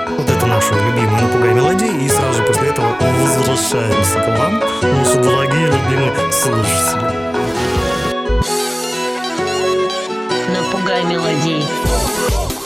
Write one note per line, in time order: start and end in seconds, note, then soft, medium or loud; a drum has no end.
0.07 0.28 B3 soft
0.07 0.27 E4 medium
0.07 0.27 G#4 medium
0.07 bodhran medium
0.27 0.73 A2 medium
0.27 0.73 E3 medium
0.27 0.71 A3 medium
0.27 0.72 C#4 medium
0.27 0.73 E4 medium
0.27 0.39 A4 medium
0.27 0.73 A4 medium
0.27 0.40 A4 medium
0.27 0.43 A5 medium
0.27 bodhran medium
0.40 0.52 F#4 medium
0.40 0.54 F#4 medium
0.40 0.56 F#5 medium
0.40 bodhran soft
0.52 0.72 C#5 loud
0.52 0.74 C#5 loud
0.52 0.76 C#6 medium
0.52 bodhran medium
0.72 0.98 A3 medium
0.72 0.98 C#4 medium
0.72 0.97 E4 medium
0.72 0.96 A4 medium
0.72 0.96 B4 loud
0.72 1.01 B5 medium
0.72 bodhran medium
0.97 1.17 A3 soft
0.97 1.18 C#4 soft
0.97 1.18 E4 medium
0.97 1.18 A4 medium
0.97 1.08 A4 medium
0.97 1.11 A5 medium
0.97 bodhran medium
1.08 1.18 G#4 medium
1.08 1.22 G#5 medium
1.18 1.64 B2 medium
1.18 1.61 F#3 medium
1.18 1.62 B3 medium
1.18 1.63 D#4 loud
1.18 1.60 F#4 medium
1.18 1.63 F#4 medium
1.18 1.85 F#4 medium
1.18 1.90 F#5 medium
1.18 bodhran medium
1.30 bodhran soft
1.42 bodhran medium
1.62 2.08 F#3 medium
1.62 2.08 B3 medium
1.62 2.09 D#4 medium
1.62 1.88 F#4 medium
1.62 2.09 F#4 medium
1.62 bodhran medium
1.89 bodhran medium
2.08 2.54 C#3 medium
2.08 2.53 E3 medium
2.08 2.53 C#4 loud
2.08 2.55 E4 medium
2.08 2.21 G#4 loud
2.08 2.54 G#4 loud
2.08 2.21 G#4 medium
2.08 2.24 G#5 medium
2.08 bodhran medium
2.22 2.33 E4 medium
2.22 2.53 E4 medium
2.22 2.37 E5 medium
2.22 bodhran soft
2.34 2.54 B4 loud
2.34 2.57 B5 medium
2.34 bodhran medium
2.54 2.79 E3 medium
2.54 2.80 C#4 medium
2.54 2.80 E4 medium
2.54 2.79 G#4 medium
2.54 2.78 A4 medium
2.54 2.79 A4 loud
2.54 2.84 A5 loud
2.54 bodhran medium
2.80 3.00 C#4 soft
2.80 3.00 E4 soft
2.80 3.00 G#4 soft
2.80 2.90 G#4 loud
2.80 3.02 G#5 loud
2.80 bodhran medium
2.90 2.99 F#4 medium
2.90 3.00 F#4 loud
2.99 3.45 E3 medium
2.99 3.45 G#3 medium
2.99 3.45 B3 medium
2.99 3.66 E4 medium
2.99 3.46 E4 medium
2.99 3.46 G#4 medium
2.99 3.68 E5 medium
2.99 bodhran medium
3.13 bodhran soft
3.26 bodhran medium
3.46 3.71 G#3 medium
3.46 3.71 B3 medium
3.46 3.70 E4 medium
3.46 3.69 G#4 medium
3.46 bodhran medium
3.70 3.91 B3 soft
3.70 3.91 E4 medium
3.70 3.91 G#4 medium
3.70 bodhran medium
3.90 4.36 A2 medium
3.90 4.36 E3 medium
3.90 4.34 A3 medium
3.90 4.35 C#4 medium
3.90 4.36 E4 medium
3.90 4.37 A4 medium
3.90 4.03 C#5 loud
3.90 4.04 C#5 medium
3.90 4.05 C#6 medium
3.90 bodhran medium
4.03 4.16 A4 medium
4.03 4.16 A4 loud
4.03 4.19 A5 medium
4.03 bodhran soft
4.15 4.36 E5 loud
4.15 4.35 E5 medium
4.15 4.39 E6 loud
4.35 4.61 A3 medium
4.35 4.61 C#4 medium
4.35 4.60 E4 medium
4.35 4.59 A4 medium
4.35 4.59 D#5 medium
4.35 4.62 D#5 loud
4.35 4.65 D#6 medium
4.35 bodhran medium
4.61 4.81 A3 soft
4.61 4.82 C#4 soft
4.61 4.82 E4 soft
4.61 4.81 A4 medium
4.61 4.70 C#5 loud
4.61 4.82 C#5 loud
4.61 4.83 C#6 medium
4.61 bodhran medium
4.81 5.27 B2 medium
4.81 5.25 F#3 medium
4.81 5.26 B3 loud
4.81 5.27 D#4 medium
4.81 5.27 F#4 loud
4.81 4.91 B4 loud
4.81 4.94 B4 medium
4.81 4.97 B5 medium
4.81 bodhran medium
4.91 5.07 G#4 medium
4.91 4.94 A4 medium
4.91 bodhran soft
4.95 5.06 G#4 medium
4.95 5.09 G#5 medium
5.06 5.25 D#5 medium
5.06 5.28 D#5 loud
5.06 5.26 D#6 medium
5.06 bodhran medium
5.26 5.52 F#3 medium
5.26 5.52 B3 medium
5.26 5.52 D#4 medium
5.26 5.50 F#4 medium
5.26 5.53 C#5 medium
5.26 5.51 C#5 medium
5.26 5.52 C#6 medium
5.26 bodhran medium
5.51 5.72 B3 soft
5.51 5.72 D#4 soft
5.51 5.72 F#4 soft
5.51 5.70 B4 medium
5.51 5.73 B4 loud
5.51 5.73 B5 medium
5.51 bodhran medium
5.71 6.17 C#3 medium
5.71 6.17 E3 medium
5.71 6.17 C#4 medium
5.71 6.19 E4 medium
5.71 5.83 G#4 medium
5.71 5.84 G#4 loud
5.71 6.19 G#4 medium
5.71 5.85 G#5 medium
5.71 bodhran medium
5.83 5.96 F#4 medium
5.83 5.98 F#4 medium
5.83 5.99 F#5 medium
5.83 bodhran soft
5.96 6.07 C#5 medium
5.96 6.08 C#5 medium
5.96 6.07 C#6 medium
5.96 bodhran medium
6.06 6.17 B4 medium
6.06 6.18 B4 medium
6.06 6.15 B5 medium
6.16 6.43 E3 medium
6.16 6.43 C#4 medium
6.16 6.43 E4 medium
6.16 6.42 G#4 medium
6.16 6.30 C#5 loud
6.16 6.51 C#5 medium
6.16 6.29 C#6 medium
6.16 bodhran medium
6.29 6.54 C#5 medium
6.29 6.49 C#6 medium
6.42 6.64 C#4 soft
6.42 6.63 E4 soft
6.42 6.63 G#4 medium
6.42 bodhran medium
6.49 6.63 D#5 medium
6.49 6.54 C#6 medium
6.49 6.64 D#6 medium
6.54 6.63 D#5 loud
6.63 7.08 E3 medium
6.63 7.08 B3 medium
6.63 7.09 E4 medium
6.63 7.10 G#4 loud
6.63 7.30 E5 medium
6.63 7.10 E6 medium
6.63 bodhran medium
6.76 bodhran soft
6.88 bodhran medium
7.08 7.34 E3 medium
7.08 7.34 B3 medium
7.08 7.33 E4 medium
7.08 7.33 G#4 medium
7.08 bodhran medium
7.34 7.54 B3 soft
7.34 7.55 E4 medium
7.34 7.45 F#4 medium
7.34 7.54 G#4 medium
7.34 7.44 F#5 medium
7.34 bodhran medium
7.44 7.56 E4 medium
7.44 7.53 E5 medium
7.54 7.99 E3 medium
7.54 8.00 B3 medium
7.54 8.01 F#4 medium
7.54 7.79 G#4 medium
7.54 8.01 G#4 medium
7.54 7.80 G#5 medium
7.78 8.28 C#5 medium
7.78 8.27 C#6 medium
8.00 8.26 E3 medium
8.00 8.26 B3 medium
8.00 8.25 F#4 medium
8.00 8.24 G#4 medium
8.25 8.45 B3 soft
8.25 8.45 F#4 soft
8.25 8.46 G#4 soft
8.25 8.47 B4 medium
8.25 8.46 B5 medium
8.45 8.91 E3 medium
8.45 8.91 B3 medium
8.45 8.92 F#4 medium
8.45 8.70 G#4 medium
8.45 8.93 G#4 medium
8.45 8.80 G#5 medium
8.72 8.82 G#4 medium
8.80 8.93 A4 medium
8.80 8.85 A5 medium
8.91 9.37 E3 soft
8.91 9.38 B3 medium
8.91 9.38 F#4 medium
8.91 9.38 G#4 medium
8.91 9.18 B4 medium
8.91 9.18 B5 medium
9.17 9.28 F#4 medium
9.17 9.28 F#5 medium
9.27 9.39 E4 medium
9.27 9.37 E5 medium
9.37 9.84 F#2 medium
9.37 9.84 C#3 medium
9.37 9.83 F#3 medium
9.37 9.83 A3 medium
9.37 9.83 C#4 medium
9.37 9.64 F#4 medium
9.37 9.85 F#4 medium
9.37 9.64 F#5 medium
9.62 10.06 C#5 medium
9.62 10.09 C#6 medium
9.83 10.09 F#3 medium
9.83 10.09 A3 medium
9.83 10.08 C#4 medium
9.83 10.07 F#4 medium
10.07 10.29 F#3 soft
10.07 10.30 A3 soft
10.07 10.30 C#4 soft
10.07 10.29 F#4 soft
10.07 10.30 A4 medium
10.07 10.28 A5 medium
10.28 10.76 B2 medium
10.28 10.75 F#3 medium
10.28 10.76 B3 medium
10.28 10.76 D#4 medium
10.28 10.77 F#4 medium
10.28 10.53 B4 medium
10.28 10.53 B5 medium
10.53 10.66 B4 medium
10.53 10.73 B5 medium
10.65 10.76 C#5 medium
10.75 11.01 F#3 medium
10.75 11.02 B3 medium
10.75 11.02 D#4 medium
10.75 11.01 F#4 medium
10.75 11.02 B4 medium
10.75 11.09 B5 medium
11.02 11.22 B3 soft
11.02 11.23 D#4 soft
11.02 11.22 F#4 soft
11.02 11.12 G#4 medium
11.10 11.23 F#4 medium
11.10 11.23 F#5 medium
11.21 11.68 E3 medium
11.21 11.67 G#3 medium
11.21 11.67 B3 medium
11.21 11.67 E4 medium
11.21 11.69 F#4 medium
11.21 11.49 G#4 medium
11.21 11.47 G#5 medium
11.46 11.67 C#5 medium
11.46 11.67 C#6 medium
11.67 12.13 G#3 medium
11.67 12.13 B3 medium
11.67 12.14 E4 medium
11.67 12.14 F#4 medium
11.67 11.94 B4 medium
11.67 11.94 B5 medium
11.92 12.04 A4 medium
11.92 12.15 A5 medium
12.04 12.14 G#4 medium
12.13 12.29 E3 medium
12.13 12.29 G#3 medium
12.13 12.29 B3 medium
12.13 12.29 E4 medium
12.13 12.29 F#4 medium
12.13 12.29 B4 loud
12.13 12.29 B5 medium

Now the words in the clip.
Вот это нашу любимую «Напугай мелодию», и сразу же после этого возвращаемся к вам, наши дорогие любимые слушатели. Напугай мелодий.